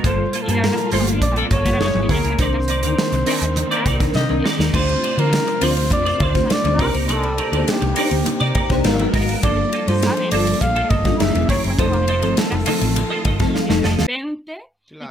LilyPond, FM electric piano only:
\new Staff \with { instrumentName = "FM electric piano" } { \time 4/4 \key c \dorian \tempo 4 = 102 << { r1 | r1 | r1 | r2 \tuplet 3/2 { r8. bes''16 g''8 } f''8 ees''8 |
r1 | r2. f''8 a''8 | } \\ { <g bes f' a'>8 r16 <g bes f' a''>8 r16 <g a bes f' a'>4 r16 <g bes f' a'>16 <fis ais e' gis'>16 <fis ais e' gis'>8 r16 | <ees c' d' bes'>8 r16 <ees c' d' bes'>8 r16 <ees c' d' bes'>4 r16 <ees c' d' bes'>16 r16 <ees c' d' bes'>8 r16 | <a c' d' f' c''>8 r16 <f c' d' f' c''>8 r16 <a c' d' f' bes' c''>4 r16 <a c' d' f' c''>16 r16 <a c' d' f' c''>16 <bes d' ees' g' b' c''>8~ | <bes d' ees' g' b' c''>8 r16 <bes d' ees' g' c''>8 r16 <bes d' ees' g' c''>4 r16 <bes d' ees' g' c''>16 <aes ces' ees' ges' bes'>16 <aes ces' ees' ges' bes'>8 r16 |
<g bes d' f' a'>8 r16 <g bes d' f' a'>8 r16 <g bes d' f' a'>4 r16 <g bes d' f' a'>16 <fis ais cis' e' gis'>16 <fis ais cis' e' gis'>8 r16 | <f a c' ees' a'>8 r16 <f a c' ees' a'>8 r16 <f a c' ees' a'>4 r16 <f a c' ees' a'>16 r16 <f a c' ees' a'>8 r16 | } >> }